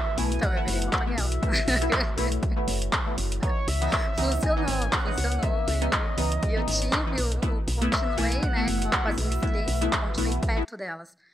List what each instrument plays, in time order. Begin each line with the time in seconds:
Already playing: string machine E3 A3 F#4 B4, soft synth lead E5
0.17 fm bass B1, synth stab A3 B3 E4, soft synth lead G#5, open hi-hat
0.32 closed hi-hat
0.43 soft synth lead F#5, kick, closed hi-hat
0.56 synth stab A3 B3 E4
0.68 fm bass F#1, open hi-hat
0.82 closed hi-hat
0.93 soft synth lead F#5, kick, clap, closed hi-hat
1.06 synth stab A3 B3 E4
1.18 fm bass B1, string machine C#5, soft synth lead E5, open hi-hat
1.32 closed hi-hat
1.42 synth stab A3 B3 E4, kick, closed hi-hat
1.68 fm bass B1, open hi-hat
1.81 synth stab A3 B3 E4, closed hi-hat
1.93 kick, clap, closed hi-hat
2.17 fm bass B1, synth stab A3 B3 E4, open hi-hat
2.32 closed hi-hat
2.43 kick, closed hi-hat
2.56 synth stab A3 B3 E4
2.68 fm bass F#1, open hi-hat
2.82 closed hi-hat
2.93 kick, clap, closed hi-hat
3.06 synth stab A3 B3 E4
3.18 fm bass F#1, open hi-hat
3.32 closed hi-hat
3.42 synth stab E3 B3 D#4, string machine B3 C#4 C#5, soft synth lead C#5, kick, closed hi-hat
3.68 fm bass C#2, soft synth lead E5, open hi-hat
3.81 synth stab E3 B3 D#4, closed hi-hat
3.93 kick, clap, closed hi-hat
4.17 fm bass C#2, synth stab E3 B3 D#4, open hi-hat
4.32 closed hi-hat
4.43 soft synth lead G#5, kick, closed hi-hat
4.56 synth stab E3 B3 D#4
4.68 fm bass G#1, open hi-hat
4.82 closed hi-hat
4.93 soft synth lead F#5, kick, clap, closed hi-hat
5.06 synth stab E3 B3 D#4
5.18 fm bass C#2, open hi-hat
5.32 closed hi-hat
5.42 synth stab E3 B3 D#4, soft synth lead E5, kick, closed hi-hat
5.68 fm bass C#2, open hi-hat
5.81 synth stab E3 B3 D#4, closed hi-hat
5.93 soft synth lead D#5, kick, clap, closed hi-hat
6.17 fm bass C#2, synth stab E3 B3 D#4, open hi-hat
6.32 closed hi-hat
6.43 kick, closed hi-hat
6.56 synth stab E3 B3 D#4
6.68 fm bass G#1, open hi-hat
6.82 closed hi-hat
6.93 kick, clap, closed hi-hat
7.06 synth stab E3 B3 D#4
7.18 fm bass B1, string machine E3 A3 F#4 B4, open hi-hat
7.32 closed hi-hat
7.42 synth stab A3 B3 E4, kick, closed hi-hat
7.68 fm bass B1, open hi-hat
7.81 synth stab A3 B3 E4, closed hi-hat
7.93 soft synth lead E5, kick, clap, closed hi-hat
8.17 fm bass B1, synth stab A3 B3 E4, soft synth lead G#5, open hi-hat
8.32 closed hi-hat
8.43 soft synth lead F#5, kick, closed hi-hat
8.56 synth stab A3 B3 E4
8.68 fm bass F#1, open hi-hat
8.82 closed hi-hat
8.93 soft synth lead F#5, kick, clap, closed hi-hat
9.06 synth stab A3 B3 E4
9.18 fm bass B1, soft synth lead E5, open hi-hat
9.32 closed hi-hat
9.42 synth stab A3 B3 E4, kick, closed hi-hat
9.68 fm bass B1, open hi-hat
9.81 synth stab A3 B3 E4, closed hi-hat
9.93 kick, clap, closed hi-hat
10.17 fm bass B1, synth stab A3 B3 E4, open hi-hat
10.32 closed hi-hat
10.43 kick, closed hi-hat
10.56 synth stab A3 B3 E4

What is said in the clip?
Então eu virei motoguel. funcionou, funcionou e, e eu tive, o, o- continuei, né, com, com as minhas clientes, continuei perto delas,